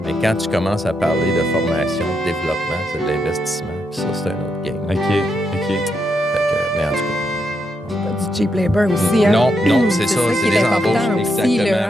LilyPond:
<<
  \new Staff \with { instrumentName = "Cello" } { \time 6/8 \key g \mixolydian \tempo 4. = 61 r4. b'4 d''8 | c''4. a'4 r8 | r4. g'8 a'8 b'8 | d''4. c''4 r8 |
r4. g'8 a'8 b'8 | c''2 r4 | }
  \new Staff \with { instrumentName = "Steel-string acoustic guitar" } { \clef bass \time 6/8 \key g \mixolydian <e, b, e g b e'>4. <e, b, e g b e'>4. | <d a c' fis'>4. <d a c' fis'>4. | <g, d g b d' g'>4. <g, d g b d' g'>4. | <d a d' f'>4. <d a d' f'>4. |
<g, d f g b g'>4. <g, d f g b g'>4. | <c e g e' g'>4. <c e g e' g'>4. | }
>>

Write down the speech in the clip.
Mais quand tu commences à parler de formation, de développement, c'est de l'investissement, puis ça, c'est un autre game. OK, OK. Fait que, mais en tout cas. Pas du cheap labor aussi, hein? Non, non, c'est ça. C'est est des embauches. aussi, là, Exactement.